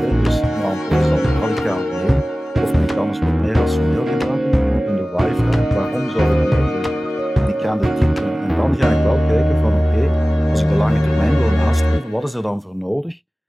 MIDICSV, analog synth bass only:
0, 0, Header, 1, 2, 480
1, 0, Start_track
1, 0, Key_signature, -6, "minor"
1, 0, Tempo, 659341
1, 665, Time_signature, 4, 2, 24, 8
1, 9094, End_track
2, 0, Start_track
2, 0, Title_t, "Analog synth bass"
2, 0, Program_c, 0, 38
2, 81, Note_on_c, 0, 34, 92
2, 263, Note_off_c, 0, 34, 0
2, 664, Note_on_c, 0, 39, 112
2, 846, Note_off_c, 0, 39, 0
2, 907, Note_on_c, 0, 37, 93
2, 1010, Note_off_c, 0, 37, 0
2, 1520, Note_on_c, 0, 37, 98
2, 1599, Note_off_c, 0, 37, 0
2, 1996, Note_on_c, 0, 39, 98
2, 2076, Note_off_c, 0, 39, 0
2, 2344, Note_on_c, 0, 40, 95
2, 2526, Note_off_c, 0, 40, 0
2, 2585, Note_on_c, 0, 39, 108
2, 2871, Note_off_c, 0, 39, 0
2, 3300, Note_on_c, 0, 37, 99
2, 3484, Note_off_c, 0, 37, 0
2, 3921, Note_on_c, 0, 34, 91
2, 4103, Note_off_c, 0, 34, 0
2, 4504, Note_on_c, 0, 39, 112
2, 4686, Note_off_c, 0, 39, 0
2, 4746, Note_on_c, 0, 37, 89
2, 4849, Note_off_c, 0, 37, 0
2, 5360, Note_on_c, 0, 37, 94
2, 5438, Note_off_c, 0, 37, 0
2, 5836, Note_on_c, 0, 39, 97
2, 5916, Note_off_c, 0, 39, 0
2, 6185, Note_on_c, 0, 40, 93
2, 6367, Note_off_c, 0, 40, 0
2, 6424, Note_on_c, 0, 39, 102
2, 8709, Note_off_c, 0, 39, 0
2, 9094, End_track
0, 0, End_of_file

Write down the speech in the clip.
Hè. Dus mijn antwoord is dan radicaal nee. Of men kan eens wat meer rationeel gaan nadenken in de why-vraag, waarom zou ik nee zeggen? En ik ga in de diepte. En dan ga ik wel kijken van oké, als ik de lange termijn wil nastreven, wat is er dan voor nodig